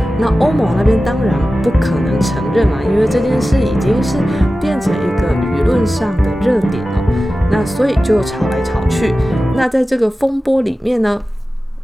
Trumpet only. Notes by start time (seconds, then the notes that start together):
4.19 D4
4.40 F4
4.63 G4
4.86 A4
5.32 F4
5.76 E4
5.97 D4
6.19 D4
7.74 D4
7.98 F4
8.21 G4
8.45 A4
8.89 G4
9.33 E4
9.54 E4